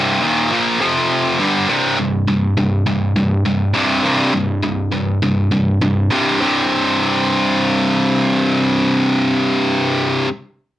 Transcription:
Already playing: C2 G2 C3
0.21 D#2 A#2 D#3
0.51 A#2 F3 A#3
0.80 F2 C3 F3
1.39 G2 D3 G3
1.69 C2 G2 C3
1.99 C2 G2
2.28 C2 G2
2.57 C2 G2
2.86 C2 G2
3.16 C2 G2
3.45 C2 G2
3.74 C2 G2 C3
4.03 C2 G2 C3
4.33 C2 G2
4.63 C2 G2
4.91 C2 G2
5.22 C2 G2
5.51 C2 G2
5.81 C2 G2
6.11 C2 G2 C3
6.39 C2 G2 C3

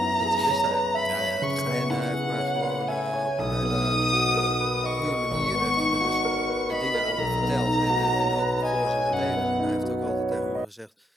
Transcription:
Already playing: F#2 B3 A#5
0.02 E4
0.25 G#4
0.49 C#5
0.71 B4
0.94 E5 B5
1.18 C#5
1.42 C#3 C#6
1.66 B3
1.90 E4 F#5
2.13 G#4
2.37 C#5
2.61 B4
2.88 E5 G#5
3.13 C#5
3.38 B1 D#6
3.63 B3
3.88 D#4
4.13 F#4
4.37 A#4
4.60 B4
4.84 D#5 C#6
5.08 A#4
5.31 G#1
5.54 B3
5.77 D#4
6.01 F#4
6.25 A#4
6.47 B4
6.71 D#5 B5
6.94 A#4
7.18 B1 A#5
7.41 B3
7.65 D#4
7.90 F#4
8.13 C#5
8.39 B4
8.62 D#5 G#5
8.87 C#5
9.11 F#2 F#5
9.35 B3
9.59 D#4
9.83 F#4
10.07 C#5
10.32 B4
10.55 D#5

